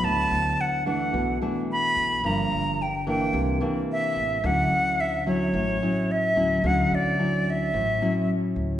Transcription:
<<
  \new Staff \with { instrumentName = "Flute" } { \time 4/4 \key d \major \tempo 4 = 109 a''4 fis''8 fis''4 r8 b''4 | bes''4 g''8 g''4 r8 e''4 | fis''4 e''8 cis''4. e''4 | fis''8 d''4 e''4. r4 | }
  \new Staff \with { instrumentName = "Nylon-string guitar" } { \time 4/4 \key d \major << { <fis b e'>4. <e a d'>4 <e a d'>4. | <f bes d'>4 r8 <e bes d'>4 <e bes d'>4. | <fis cis' e'>4. <fis cis' e'>4 <fis cis' e'>4 <fis cis' e'>8 | <fis cis' e'>4 <fis cis' e'>4. <fis cis' e'>4. | } \\ { d2 b,2 | g,2 c2 | d2 a,2 | d2 a,2 | } >> }
  \new Staff \with { instrumentName = "Upright bass" } { \clef bass \time 4/4 \key d \major d,8 d,4. b,,8 r4 b,,8 | g,,8 g,,4. c,8 r4 a,,8 | d,8 d,4. a,,8 r4 d,8 | d,8 d,4. a,,8 r4 d,8 | }
>>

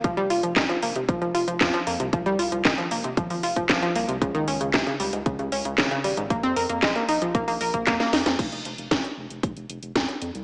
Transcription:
<<
  \new Staff \with { instrumentName = "Synth arpeggio sound" } { \clef bass \time 4/4 \key f \minor \tempo 4 = 115 f16 g16 f'16 f16 ees16 f16 bes16 c16 f16 f16 f'16 f16 f16 f16 bes16 c16 | f16 g16 f'16 f16 ees16 f16 bes16 c16 f16 f16 f'16 f16 f16 f16 bes16 c16 | des16 ees16 des'16 des16 c16 des16 g16 aes,16 des16 des16 des'16 des16 des16 des16 g16 aes,16 | bes16 c'16 bes'16 bes16 aes16 bes16 ees'16 f16 bes16 bes16 bes'16 bes16 bes16 bes16 ees'16 f16 |
r1 | }
  \new Staff \with { instrumentName = "Analog synth bass" } { \clef bass \time 4/4 \key f \minor f,,16 f,,16 f,,16 f,,16 f,,16 r16 f,,16 f,,16 f,,16 f,,16 f,,16 f,,16 f,16 r16 f,16 c,16 | c,16 c,16 c,16 c,16 f,,16 r16 f,,16 f,,16 aes,,16 aes,,16 f,,16 f,,16 c,16 r16 c,16 c,16 | des,16 des,16 des,16 des,16 des,16 r16 des,16 des,16 des,16 des,16 des,16 des,16 aes,,16 r16 aes,,16 aes,,16 | bes,,16 f,16 f,16 f,16 bes,,16 r16 bes,,16 bes,,16 bes,,16 bes,,16 bes,,16 bes,,16 f,16 r16 f,16 f,16 |
f,,16 f,,16 f,,16 f,,16 f,,16 r16 f,,16 f,,16 f,,16 f,,16 f,,16 f,,16 f,16 r16 f,16 c,16 | }
  \new DrumStaff \with { instrumentName = "Drums" } \drummode { \time 4/4 <hh bd>16 hh16 hho16 hh16 <hc hh bd sn>16 hh16 hho16 hh16 <hh bd>16 hh16 hho16 hh16 <hc hh bd sn>16 hh16 hho16 hh16 | <hh bd>16 hh16 hho16 hh16 <hc hh bd sn>16 hh16 hho16 hh16 <hh bd>16 hho16 hho16 <hh bd>16 <hc hh bd sn>16 hh16 hho16 hh16 | <hh bd>16 hh16 hho16 hh16 <hc hh bd sn>16 hh16 hho16 hh16 <hh bd>16 hh16 hho16 hh16 <hc hh bd sn>16 hh16 hho16 hh16 | <hh bd>16 hh16 hho16 hh16 <hc hh bd sn>16 hh16 hho16 hh16 <hh bd>16 hho16 hho16 <hh bd>16 <hc hh bd sn>16 <hh sn>16 <hho sn>16 <hh sn>16 |
<cymc hh bd>16 hh16 hh16 hh16 <hh bd sn>16 hh8 hh16 <hh bd>16 hh16 hh16 hh16 <hh bd sn>16 hh16 hh16 hh16 | }
>>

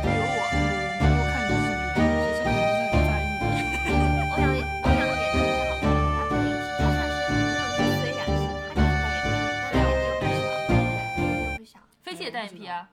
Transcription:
<<
  \new Staff \with { instrumentName = "Bandoneon" } { \time 4/4 \key g \minor \tempo 4 = 124 f''2 fis''2 | ees''4 g''2.~ | g''2 g''2 | d''4 fis''2. |
r2 fis''2 | ees''4 g''2. | }
  \new Staff \with { instrumentName = "Violin section" } { \time 4/4 \key g \minor d''2 d''2 | bes'4 ees''4 r2 | r2 ees''2 | a'4 d''2.~ |
d''2 d''2 | c''4 ees''4 r2 | }
  \new Staff \with { instrumentName = "String section" } { \time 4/4 \key g \minor <bes d' g'>8 r8 <bes d' g'>8 r8 <a d' fis'>8 r8 <a d' fis'>8 r8 | <bes ees' g'>8 r8 <bes ees' g'>8 r8 <a d' f'>8 r8 <a d' f'>8 r8 | <bes d' g'>8 r8 <bes d' g'>8 r8 <c' ees' g'>8 r8 <c' ees' g'>8 r8 | <a d' fis'>8 r8 <a d' fis'>8 r8 <a d' fis'>8 r8 <a d' fis'>8 r8 |
<bes d' g'>8 r8 <bes d' g'>8 r8 <a d' fis'>8 r8 <a d' fis'>8 r8 | <c' ees' g'>8 r8 <c' ees' g'>8 r8 <bes d' f'>8 r8 <bes d' f'>8 r8 | }
  \new Staff \with { instrumentName = "Nylon-string guitar" } { \time 4/4 \key g \minor <d g bes d' g'>8 r8 <d g bes d' g'>8 r8 <d a d' fis'>8 r8 <d a d' fis'>8 r8 | <ees g bes ees' g'>8 r8 <ees g bes ees' g'>8 r8 <d a d' f'>8 r8 <d a d' f'>8 r8 | <d bes d' g'>8 r8 <d bes d' g'>8 r8 <ees g c' g'>8 r8 <ees g c' g'>8 r8 | <d a d' fis'>8 r8 <d a d' fis'>8 r8 <d a d' fis'>8 r8 <d a d' fis'>8 r8 |
<d g bes d' g'>8 r8 <d g bes d' g'>8 r8 <d a d' fis'>8 r8 <d a d' fis'>8 r8 | <c ees g c' g'>8 r8 <c ees g c' g'>8 r8 <f bes d' f'>8 r8 <f bes d' f'>8 r8 | }
  \new Staff \with { instrumentName = "Double bass" } { \clef bass \time 4/4 \key g \minor g,,8 r8 d,8 r8 d,8 r8 a,,8 cis,8 | ees,8 r8 bes,,8 r8 d,8 r8 a,,8 c,8 | d,8 r8 d,8 r8 ees,8 r8 ees,8 c,8 | d,8 r8 a,,8 r8 d,8 r8 a,,8 f,,8 |
g,,8 r8 d,8 r8 d,8 r8 a,,8 r8 | c,8 r8 g,,8 r8 bes,,8 r8 f,,8 cis,8 | }
>>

